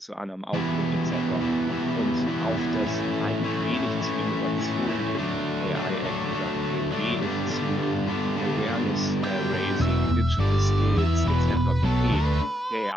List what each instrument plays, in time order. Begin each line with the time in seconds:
0.53 distorted electric guitar E2 B2, overdriven electric guitar E3 G3 B3 E4
1.11 distorted electric guitar E2 B2, overdriven electric guitar E3 G3 B3 E4
1.40 distorted electric guitar E2 B2, overdriven electric guitar E3 G3 B3 E4
1.69 distorted electric guitar E2 B2, overdriven electric guitar E3 G3 B3 E4
2.27 distorted electric guitar E2 B2, overdriven electric guitar E3 G3 B3 E4
2.56 distorted electric guitar E2 B2, overdriven electric guitar E3 G3 B3 E4
2.85 overdriven electric guitar A2 E3 A3 C#4 E4
3.43 overdriven electric guitar A2 E3 A3 C#4 E4
3.71 overdriven electric guitar A2 E3 A3 C#4 E4
4.00 overdriven electric guitar A2 E3 A3 C#4 E4
4.58 overdriven electric guitar A2 E3 A3 C#4 E4
4.87 overdriven electric guitar A2 E3 A3 C#4 E4
5.16 overdriven electric guitar D3 F#3 A3 D4
5.74 overdriven electric guitar D3 F#3 A3 D4
6.04 overdriven electric guitar D3 F#3 A3 D4
6.33 overdriven electric guitar D3 F#3 A3 D4
6.92 overdriven electric guitar D3 F#3 A3 D4
7.20 overdriven electric guitar G2 D3 G3 B3 D4
7.48 overdriven electric guitar G2 D3 G3 B3 D4
8.07 overdriven electric guitar G2 D3 G3 B3 D4
8.36 overdriven electric guitar G2 D3 G3 B3 D4
8.64 overdriven electric guitar G2 D3 G3 B3 D4
9.22 overdriven electric guitar G2 D3 G3 B3 D4, lead electric guitar G5
9.51 overdriven electric guitar G2 D3 G3 B3 D4
9.80 fingered electric bass E1, overdriven electric guitar E2 B2 E3, lead electric guitar E5
10.09 fingered electric bass E1, overdriven electric guitar E2 B2
10.38 fingered electric bass G1, overdriven electric guitar G2 D3 G3, lead electric guitar D5
10.96 fingered electric bass E2, overdriven electric guitar E3 B3 E4, lead electric guitar E5
11.25 fingered electric bass E1, overdriven electric guitar E2 B2 E3, lead electric guitar B4
11.54 fingered electric bass E1, overdriven electric guitar E2 B2, lead electric guitar B4
11.83 fingered electric bass B1, overdriven electric guitar B2 F#3 B3, lead electric guitar A4
12.11 fingered electric bass D2, overdriven electric guitar D3 A3 D4
12.15 lead electric guitar B4